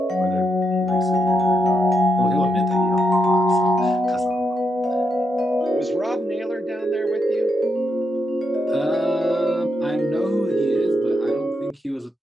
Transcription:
Already playing: C#4 A4 B4 C#5 D#5 E5
0.10 F#3 C#5 F#5
0.36 F#4
0.62 F#3
0.88 F#4 F5 G#5
1.14 F#3 F5 G#5
1.27 F#5 A#5
1.40 F#4 F5 G#5
1.66 F#3 D#5 F#5
1.92 F#3 F5 G#5
2.18 F#4
2.71 F#4 G5 A#5
2.98 F#3 F5 A#5
3.12 G#5 C6
3.24 F#4 G5 A#5
3.51 F#3 F5 G#5
3.78 B3 D#5 F#5
4.04 B4
4.30 B3
4.57 B4
4.84 B3 C#5 F5
5.11 B4
5.38 B3 B4 D#5
5.61 D#4 F4 G4
5.66 A#4 C#5
6.79 G#4
7.07 A#4
7.22 C5
7.34 A#4
7.49 C#5
7.62 A#3 C5
7.75 C#4
7.88 F4
8.01 C#4
8.15 F4
8.28 C#4
8.41 F4 C#5
8.54 G4 D#5
8.67 C#4 C#5
8.80 F4 D#5
8.94 C#4 C#5
9.07 F4
9.21 C#4 C5
9.34 F4 C#5
9.47 A#3 C5
9.60 D#4
9.73 F4
9.86 D#4
9.99 F4 A#4
10.12 D#4
10.25 F4
10.38 G4
10.50 D#4 G#4
10.63 F4
10.75 D#4
10.88 F4
11.02 D#4
11.14 F4
11.28 C#4 C#5
11.41 D#4
11.54 F4
11.67 D#4

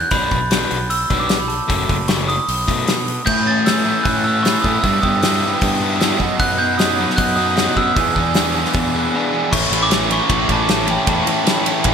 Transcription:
Already playing: F#6
0.11 B1 B2 F#3 B3 D4 B5, kick, open hi-hat
0.31 B1, kick, open hi-hat
0.51 B2 F#3 B3 D4, snare, open hi-hat
0.71 B1, open hi-hat
0.90 E6, open hi-hat
1.10 B1 B2 F#3 B3 D4, kick, open hi-hat
1.20 D6
1.29 snare, open hi-hat
1.41 B5
1.48 A5, open hi-hat
1.68 F#1 C#3 F#3 A3 C#4, kick, open hi-hat
1.89 F#1, kick, open hi-hat
2.08 C#3 F#3 A3 C#4 C#6, snare, open hi-hat
2.28 D#6, open hi-hat
2.48 B1, open hi-hat
2.68 B2 F#3 A3 D#4, kick, open hi-hat
2.88 snare, open hi-hat
3.08 open hi-hat
3.25 A2 E3 A3 C#4 E4 G6, kick, crash
3.46 C#4 A6
3.66 E4 E6, snare, open hi-hat
3.85 E3 A3 C#4 E4
3.89 A2
4.03 A2 C#4 F#6, kick, open hi-hat
4.24 A4 E6
4.43 A2 E3 A3 C#4 C#6, snare, open hi-hat
4.48 E4
4.61 A2 A3 D#6, kick
4.81 G2 G3 B3 E4 E6, kick, open hi-hat
4.86 G4
5.02 G2 B3 D#6, kick
5.22 E4 E6, snare, open hi-hat
5.40 G3 B3 E4 G4
5.61 G2 B3, kick, open hi-hat
5.83 G4
5.99 G3 B3 E4 G4, snare, open hi-hat
6.17 F#2 F#3 B3 D#4 F#4, kick
6.39 F#2 F#3 F#4 B4 D#5 B5 F#6, kick, open hi-hat
6.58 B3 G6
6.77 F#3 B3 D#4 F#4 D#6, snare, open hi-hat
6.99 F#3
7.10 snare
7.16 F#2 B3 F#6, kick, open hi-hat
7.36 D#4 F#4 D#6
7.40 F#3 B3
7.56 D#4, snare, open hi-hat
7.68 F#6
7.76 F#2 F#3 E6, kick
7.96 E2 B2 E3 B3 D4 G#4 D5 E5, kick, open hi-hat
8.00 G#4
8.16 E2 B3, kick
8.34 D4, snare, open hi-hat
8.55 B2 E3 B3 D4 G#4
8.59 E2
8.65 snare
8.73 E2 B3, kick, open hi-hat
8.95 G#4
9.13 E2 B2 E3 B3 D4
9.17 G#4
9.33 E3
9.51 A1 A2 E3 A3 C#4 E4 A4 C#5 E5 B5 C#6, kick, crash
9.71 A1 A2 E3 A3 C#4 E4, ride
9.83 D6
9.91 A2 E3 A3 C#4 E4, snare, ride
10.09 A2 E3 A3 C#4 E4 C#6, ride
10.29 A1 A2 E3 A3 C#4 E4, kick, ride
10.49 A1 A2 E3 A3 C#4 E4 A5, kick, ride
10.69 A2 E3 A3 C#4 E4 A5, snare, ride
10.87 A2 E3 A3 C#4 E4 G5, ride
11.05 E2 A2 E3 A3 C#4 E4 A5, kick, ride
11.25 A2 E3 A3 C#4 E4, ride
11.44 A2 E3 A3 C#4 E4, snare, ride
11.64 A2 E3 A3 C#4 E4, ride
11.84 A1 A2 E3 A3 C#4 E4, kick, ride

